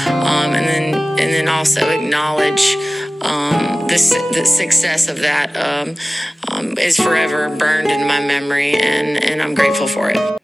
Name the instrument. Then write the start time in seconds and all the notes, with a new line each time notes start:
hollow-body jazz guitar
0.06 D3 F3 C4 D4 F4
0.93 G4
1.82 A4
2.38 G4
3.51 E3 G#3 D4 F4 G#4
4.11 B4
4.39 D4
6.99 A3 E4 F#4
7.85 G#4
8.74 A4
9.57 G#3 C#5
10.14 A3 D#5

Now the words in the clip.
um, and then and then also acknowledge um, the, the success of that um, um, is forever burned in my memory and and I'm grateful for it.